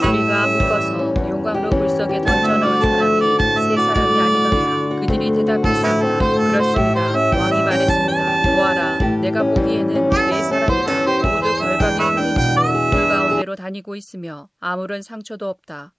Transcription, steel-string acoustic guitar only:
Already playing: G3
0.04 A2 G4
0.43 C#4
0.61 E3 G3
0.99 C#4
1.16 E2
1.54 G4
1.71 E3 C#4
2.09 G4
2.26 D3 A3 C4 F#4
2.65 F#4
2.82 A3 C4
3.22 F#4
3.40 A2
3.78 F#4
3.96 A3 F#4
4.34 F#4
4.52 D3 F#4
4.91 F#4
5.09 A3 C4
5.47 F#4
5.65 A2
6.03 C4
6.20 A3 F#4
6.59 F#4
6.76 A2 G4
7.14 C#4
7.32 E3 G3
7.71 C#4
7.88 E2
8.27 G4
8.45 E3 C#4
8.83 G4
9.01 A2 G4
9.39 C#4
9.56 E3 G3
9.95 C#4
10.13 E2
10.51 C#4
10.68 E3 B3
10.87 C#4
11.07 G4
11.24 E2 G#4
11.63 D4
11.80 E3 G#3
12.19 D4
12.37 B2
12.75 G#4
12.93 E3 D4
13.31 G#4

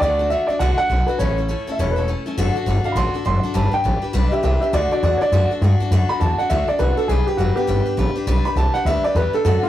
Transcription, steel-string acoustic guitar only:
0.02 D3 A3 D4 F#4 A4
0.19 D4 F#4 A4
0.30 A3 D4 F#4 A4
0.49 D4 F#4 A4
0.60 D3 A3 D4 F#4 A4
0.78 D4 F#4 A4
0.90 A3 D4 F#4 A4
1.08 D4 F#4 A4
1.19 A2 E3 A3 C#4 E4 A4
1.38 A3 C#4 E4 A4
1.48 A3 C#4 E4 A4
1.67 A3 C#4 E4 A4
1.79 A2 E3 A3 C#4 E4 A4
1.96 A3 C#4 E4 A4
2.08 A3 C#4 E4 A4
2.26 A3 C#4 E4 A4
2.38 D3 A3 D4 F#4 A4
2.56 D4 F#4 A4
2.66 A3 D4 F#4 A4
2.84 D4 F#4 A4
2.96 D3 A3 D4 F#4 A4
3.14 D4 F#4 A4
3.25 A3 D4 F#4 A4
3.43 D4 F#4 A4
3.54 G3 D4 G4 B4
3.71 D4 G4 B4
3.84 G3 D4 G4 B4
4.02 D4 G4 B4
4.13 G3 D4 G4 B4
4.32 D4 G4 B4
4.43 G3 D4 G4 B4
4.62 D4 G4 B4
4.73 D3 A3 D4 F#4 A4
4.91 D4 F#4 A4
5.03 A3 D4 F#4 A4
5.21 D4 F#4 A4
5.32 D3 A3 D4 F#4 A4
5.51 D4 F#4 A4
5.62 A3 D4 F#4 A4
5.80 D4 F#4 A4
5.92 D3 A3 D4 F#4 A4
6.10 D4 F#4 A4
6.21 A3 D4 F#4 A4
6.39 D4 F#4 A4
6.50 D3 A3 D4 F#4 A4
6.68 D4 F#4 A4
6.79 A3 D4 F#4 A4
6.97 D4 F#4 A4
7.09 G3 D4 G4 B4
7.27 D4 G4 B4
7.38 G3 D4 G4 B4
7.57 D4 G4 B4
7.67 G3 D4 G4 B4
7.86 D4 G4 B4
7.97 G3 D4 G4 B4
8.16 D4 G4 B4
8.27 G3 D4 G4 B4
8.45 D4 G4 B4
8.56 G3 D4 G4 B4
8.75 D4 G4 B4
8.86 G3 D4 G4 B4
9.04 D4 G4 B4
9.15 G3 D4 G4 B4
9.33 D4 G4 B4
9.45 D3 A3 D4 F#4 A4
9.64 D4 F#4 A4

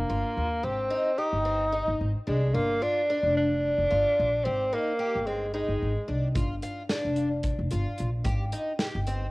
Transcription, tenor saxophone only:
Already playing: A#3
0.64 C4
1.18 D#4
2.28 G#3
2.55 A#3
2.83 D4
3.37 D4
4.45 C4
4.74 A#3
5.27 G#3
5.54 G#3

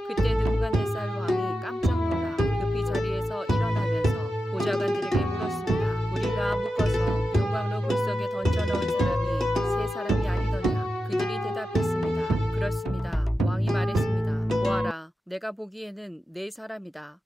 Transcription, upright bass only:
0.19 A1
0.74 A2
1.84 E2
2.40 A1
3.50 A1
4.05 A2
5.14 E2
5.70 A1
6.80 A1
7.36 A2
8.46 E2
9.00 A1
10.11 A1
10.66 A2
11.75 E2
12.30 A1
12.86 B1
13.13 A1
13.40 A1
13.95 A1

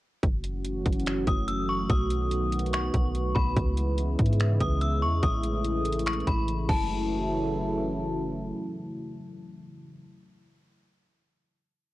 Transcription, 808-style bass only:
0.23 F#1
0.86 F#1
1.27 F#1
1.90 B1
2.94 B1
3.36 B1
3.56 C#2
4.19 G#2
4.61 C#2
5.02 E2
5.23 A1
6.27 A1
6.69 F#1

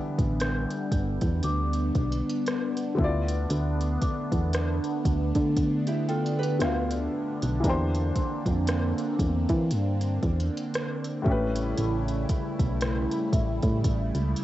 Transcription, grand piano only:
Already playing: E3 B3 D4 E4 G4
2.95 D3 B3
2.99 E4 F4
3.04 D5
6.59 D3 B3 F4 E5
6.64 F5
7.60 E3 A#3
7.65 D4 G4
7.69 C5
11.22 A2 A3
11.27 C#4 G4
11.32 B4

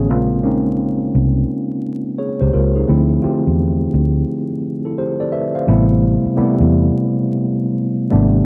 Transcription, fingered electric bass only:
Already playing: A1
0.10 A#1
1.15 C2
2.42 C#2
2.54 C#2
2.89 D2
3.25 muted fingered electric bass stroke
3.47 E2
3.94 D2
5.68 A1
6.25 muted fingered electric bass stroke
6.38 muted fingered electric bass stroke
6.60 E2
8.13 G#1

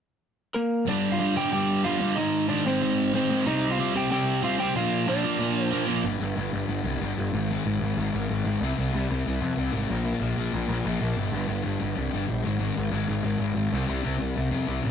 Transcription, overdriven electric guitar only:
0.87 G2 D3 G3
1.19 G2 D3 G3
1.36 G2 D3 G3
1.52 G2 D3 G3
1.84 G2 D3 G3
2.00 G2 D3 G3
2.17 G#2 D#3 G#3
2.50 G#2 D#3 G#3
2.66 G#2 D#3 G#3
2.81 G#2 D#3 G#3
3.14 G#2 D#3 G#3
3.30 G#2 D#3 G#3
3.46 C3 G3 C4
3.79 C3 G3 C4
3.95 C3 G3 C4
4.10 C3 G3 C4
4.42 C3 G3 C4
4.59 C3 G3 C4
4.75 A#2 F3 A#3
5.07 A#2 F3 A#3
5.24 A#2 F3 A#3
5.39 A#2 F3 A#3
5.71 A#2 F3 A#3
5.87 A#2 F3 A#3

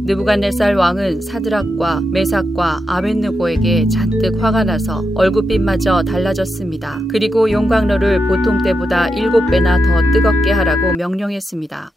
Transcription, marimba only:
0.19 B4
0.47 B3
1.04 G#4
1.32 C#4
1.61 E4
1.89 C#4
2.17 E4
2.99 B3
3.27 G#4
3.55 A3
4.12 A4
4.40 A3
4.95 G#4
5.23 C#4
5.51 E4
5.80 C#4
6.07 G#4
6.93 C#4
7.21 A4
7.49 B3
8.06 F#4
8.34 B3
8.92 B4
9.20 B3
9.48 G#4
10.04 C#4
10.33 G#4
10.89 C#4

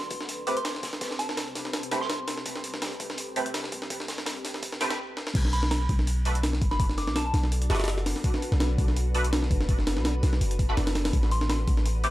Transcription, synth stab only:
0.47 A3 C4 G4 B4
1.92 A3 C4 G4 B4
3.36 A3 C4 G4 B4
4.81 A3 C4 G4 B4
6.25 A3 D4 F#4 B4
7.70 A3 D4 F#4 B4
9.15 A3 D4 F#4 B4
10.69 A3 D4 F#4 B4
12.04 A3 C4 G4 B4

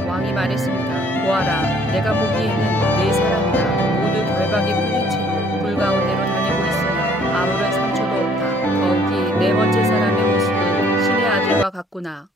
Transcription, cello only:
Already playing: C3
1.40 D3
2.82 F3
3.55 E3
4.28 E3
5.04 D3
5.29 E3
5.54 F3
5.78 G4
6.50 B4
7.22 G4
7.94 E4
8.64 D4
9.35 F#4
10.07 G4
10.78 B4
11.50 G#4

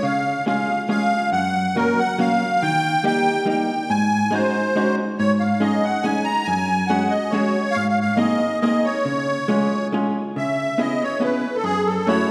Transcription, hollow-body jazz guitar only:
0.03 C#3
0.46 G#3 C#4 F4 G#4
0.89 G#3 C#4 F4 G#4
1.32 F#2
1.76 F#3 A#3 C#4 F#4
2.18 F#3 A#3 C#4 F#4
2.63 D#3
3.04 G3 A#3 D#4 G4
3.45 G3 A#3 D#4 G4
3.90 G#2
4.31 G#3 C#4 D#4 F#4
4.76 G#3 C#4 D#4 F#4
5.20 G#2
5.60 G#3 C#4 D#4 G#4
6.04 G#3 C#4 D#4 G#4
6.48 F#2
6.90 G#3 C#4 F#4 G#4
7.33 G#3 C#4 F#4 G#4
7.76 G#2
8.17 A#3 C4 D#4 G#4
8.62 A#3 C4 D#4 G#4
9.05 C#3
9.48 G#3 C#4 F4 G#4
9.92 G#3 C#4 F4 G#4
10.36 C#3
10.78 B3 C#4 E4 G#4
11.20 B3 C#4 E4 G#4
11.64 F#2
12.07 A3 C#4 E4 F#4

